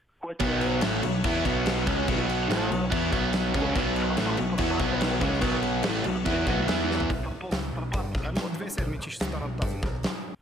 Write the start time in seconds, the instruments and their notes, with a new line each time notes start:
0.39 picked electric bass B1, overdriven electric guitar B2 F#3 B3, tonewheel organ B3 F#4 C#5, kick, crash
0.61 crash
0.81 picked electric bass A1, overdriven electric guitar A2 E3 A3, snare, crash
1.03 picked electric bass B1, overdriven electric guitar B2 F#3, crash
1.24 picked electric bass E2, overdriven electric guitar E3 B3 E4, kick, crash
1.45 picked electric bass B1, overdriven electric guitar B2 F#3 B3, kick, crash
1.66 snare, crash
1.87 picked electric bass C#2, overdriven electric guitar C#3 G#3 C#4, kick, crash
2.08 picked electric bass B1, overdriven electric guitar B2 F#3 B3, kick, crash
2.29 crash
2.49 picked electric bass A1, overdriven electric guitar A2 E3 A3, snare, crash
2.71 picked electric bass B1, overdriven electric guitar B2 F#3, crash
2.92 picked electric bass E2, overdriven electric guitar E3 B3 E4, kick, crash
3.13 picked electric bass B1, overdriven electric guitar B2 F#3 B3, kick, crash
3.33 snare, crash
3.54 picked electric bass C#2, overdriven electric guitar C#3 G#3 C#4, kick, crash
3.75 picked electric bass B1, overdriven electric guitar B2 F#3 B3, kick, crash
3.96 crash
4.17 picked electric bass A1, overdriven electric guitar A2 E3 A3, snare, crash
4.37 picked electric bass B1, overdriven electric guitar B2 F#3, crash
4.58 picked electric bass E2, overdriven electric guitar E3 B3 E4, kick, crash
4.79 picked electric bass B1, overdriven electric guitar B2 F#3 B3, kick, crash
5.01 snare, crash
5.21 picked electric bass C#2, overdriven electric guitar C#3 G#3 C#4, kick, crash
5.33 snare
5.41 picked electric bass B1, overdriven electric guitar B2 F#3 B3, kick, crash
5.63 crash
5.83 picked electric bass A1, overdriven electric guitar A2 E3 A3, snare, crash
6.04 picked electric bass B1, overdriven electric guitar B2 F#3, crash
6.26 picked electric bass E2, overdriven electric guitar E3 B3 E4, kick, crash
6.46 picked electric bass B1, overdriven electric guitar B2 F#3 B3, kick, crash
6.66 picked electric bass E2, overdriven electric guitar E3 B3 E4, tonewheel organ E4 B4 F#5, snare, crash
6.91 snare
7.00 floor tom
7.10 picked electric bass B1, kick, open hi-hat
7.31 muted picked electric bass stroke
7.51 picked electric bass C#2, snare, open hi-hat
7.73 picked electric bass B1
7.93 picked electric bass G2, kick, open hi-hat
8.15 picked electric bass B1, kick, snare
8.36 snare, open hi-hat
8.78 picked electric bass B1, kick, open hi-hat
8.99 muted picked electric bass stroke
9.20 picked electric bass C#2, snare, open hi-hat
9.42 picked electric bass B1
9.62 picked electric bass G2, kick, open hi-hat
9.83 picked electric bass B1, kick, snare
10.03 snare, open hi-hat